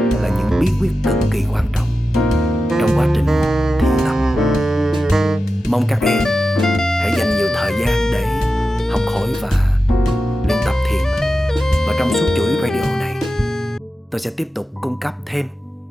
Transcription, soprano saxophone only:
6.06 F5
6.25 D5
6.63 F5
6.79 F5
7.16 D5
7.70 C5
7.87 A#4
8.24 A4
8.80 A#4
10.49 D5
10.66 C5
11.05 D5
11.21 D#5
11.50 A#4
11.60 C5
12.14 A#4
12.69 G4
13.14 G4
13.23 G#4

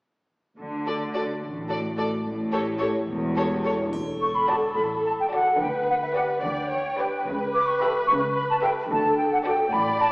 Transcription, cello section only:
0.58 D3
1.41 A2
2.23 A2
3.07 E2
3.92 D3
4.77 A2
5.60 D3
6.43 D3
7.25 C#3
8.08 C#3
8.90 D3
9.71 A2

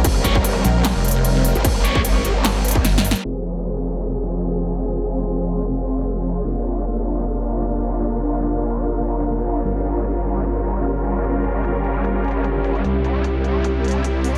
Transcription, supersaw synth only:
Already playing: G3 A#4
0.05 C4
3.25 F3 C4 G#4
6.45 A#3 D4 F4
9.64 G3 C#4 A#4
12.84 C3 E4

